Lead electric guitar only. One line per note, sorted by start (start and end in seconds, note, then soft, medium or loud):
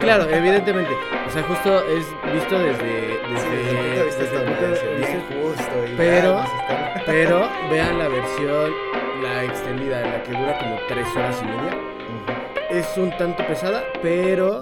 0.33 0.58 G5 medium
0.60 0.72 F5 medium
0.74 0.86 D#5 medium
0.88 1.00 C5 medium
1.02 1.15 A#4 medium
1.15 1.41 G4 medium
1.43 1.96 G4 medium
2.28 2.40 C5 medium
2.42 2.54 A#4 medium
2.55 2.70 C5 medium
2.70 2.82 A#4 medium
2.83 2.99 C5 medium
2.99 3.11 A#4 medium
3.11 3.23 C5 medium
3.25 3.37 A#4 medium
3.39 3.53 C5 loud
3.53 3.65 A#4 medium
3.67 3.79 C5 medium
3.81 3.93 A#4 medium
3.95 5.01 C5 loud
6.18 6.43 G5 medium
6.46 6.58 B5 medium
6.59 6.71 G5 medium
6.73 6.85 F#5 medium
6.87 6.99 F5 medium
7.00 7.14 B4 medium
7.14 7.27 C5 medium
7.28 7.41 A#4 medium
7.42 7.56 G4 medium
7.56 7.71 F#4 medium
7.71 7.83 F4 medium
7.85 8.11 G4 medium
8.13 9.75 G4 medium
10.35 10.48 G5 medium
10.49 10.64 F#5 medium
10.64 10.76 F5 medium
10.77 10.90 B4 medium
10.92 11.05 G4 medium
11.05 11.17 F4 medium
11.18 11.45 B3 medium
11.47 11.73 C4 loud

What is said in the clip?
Claro, evidentemente. O sea, justo es visto desde. desde, el punto de vista estadounidense. bien justo. Y pero, están... pero vean la versión, la extendida, la que dura como tres horas y media. Es un tanto pesada, pero.